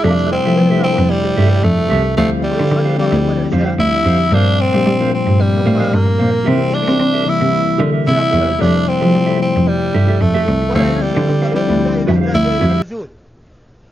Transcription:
<<
  \new Staff \with { instrumentName = "Clean electric guitar" } { \time 4/4 \key f \major \tempo 4 = 112 <g' a' e''>8 r16 <g' a' e''>16 r16 <g' a' e''>16 r4 <g' a' e''>16 r8. <g' a' e''>16 r16 | <g' c'' f''>8 r16 <g' c'' f''>16 r16 <g' c'' f''>16 r4 <g' c'' f''>16 <g' c'' f''>16 r8 <g' c'' f''>16 r16 | <bes' c'' f''>8 r16 <bes' c'' f''>16 r16 <bes' c'' f''>16 r4 <bes' c'' f''>16 <bes' c'' f''>16 r8 <bes' c'' f''>16 r16 | <g' bes' e''>8 r16 <g' bes' e''>16 r16 <g' bes' e''>16 r4 <g' bes' e''>16 <g' bes' e''>16 r8 <g' bes' e''>16 r16 |
<g' a' e''>8 r16 <g' a' e''>16 r16 <g' a' e''>16 r4 <g' a' e''>16 <g' a' e''>16 r16 <g' a' e''>16 r8 | <g' c'' f''>8 r16 <g' c'' f''>16 r16 <g' c'' f''>16 r4 <g' c'' f''>16 <g' c'' f''>16 r8 <g' c'' f''>8 | }
  \new Staff \with { instrumentName = "Tenor saxophone" } { \time 4/4 \key f \major d'8 c'4 c'8 g4 a4 | a8 g4 g4 r8 e'4 | d'8 c'4 c'8 g4 bes4 | c'8 d'4 e'4 r8 e'4 |
d'8 c'4 c'8 g4 a4 | a8 g4 g4 r8 e'4 | }
  \new Staff \with { instrumentName = "Tine electric piano" } { \clef bass \time 4/4 \key f \major <c f g a e'>8 r16 <c f g a e'>16 r16 <c f g a d' e'>4. r4 r16 | <d f g c' e'>4 r8 <d f g c' g'>16 <d f g c' e'>4. r8. | <bes, f g a c'>8 r16 <bes, f g a d'>16 r16 <bes, f g a c'>4. r4 r16 | <c e g bes ees' e'>4 r8 <c e g bes e'>16 <c e g bes e'>4. r8. |
<c f g a e'>8 r16 <c f g a e'>16 r16 <c f g a e'>4. r4 r16 | <d f g c' e'>4 r8 <d f g c' e'>16 <d f g c' e'>4. r8. | }
  \new Staff \with { instrumentName = "Cello" } { \clef bass \time 4/4 \key f \major f,8 r16 f16 f8 r16 f,8 r16 g,8 f,8 c,8 | d,8 r16 d16 d8 r16 d,8 r16 f,8 d,8 f,8 | g,8 r16 g16 g8 r16 g,8 r16 a,8 g,8 bes,8 | c8 r16 c'16 c'8 r16 c8 r16 d8 c8 e,8 |
f,8 r16 f16 f8 r16 f,8 r16 g,8 f,8 c,8 | d,8 r16 d16 d8 r16 d,8 r16 f,8 d,8 f,8 | }
>>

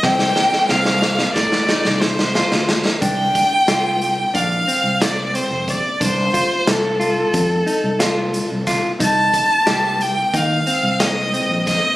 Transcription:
<<
  \new Staff \with { instrumentName = "Violin" } { \time 9/8 \key g \minor \tempo 4. = 60 g''4 f''4 d''4 c''4 r8 | g''2 f''4 d''8 c''8 d''8 | c''4 a'2. r8 | a''4. g''8 f''4 ees''4 ees''8 | }
  \new Staff \with { instrumentName = "Clean electric guitar" } { \time 9/8 \key g \minor c'4 c'4 r8 ees'4 f'4 | d'4 f'4 d'8 c'4 c'4 | d'8 f'4 f'4 ees'8 f'4 f'8 | ees'4 g'4 ees'8 c'4 c'4 | }
  \new Staff \with { instrumentName = "Fretless electric bass" } { \clef bass \time 9/8 \key g \minor c,8 r8 c,4 a,8 r16 c,4 d,8 r16 | c,8 r8 c,4 bes,,8 r16 c,4 f,,8 r16 | c,8 r8 c,4 f,8 r16 c,4 c,8 r16 | c,8 r8 c,4 ees,8 r16 c,4 bes,,8 r16 | }
  \new DrumStaff \with { instrumentName = "Drums" } \drummode { \time 9/8 <bd sn>16 sn16 sn16 sn16 sn16 sn16 sn16 sn16 <bd sn>16 sn16 sn16 sn16 sn16 sn16 sn16 sn16 sn16 sn16 | <hh bd>8 <hh bd>8 <hh sn>8 hh8 <hh bd>8 hh8 <hh sn>8 hh8 <hh bd>8 | <hh bd>8 <hh bd>8 <hh sn>8 hh8 <hh bd>8 hh8 <hh sn>8 hh8 <hh bd sn>8 | <hh bd>8 <hh bd>8 <hh sn>8 hh8 <hh bd>8 hh8 <hh sn>8 hh8 <hh bd sn>8 | }
>>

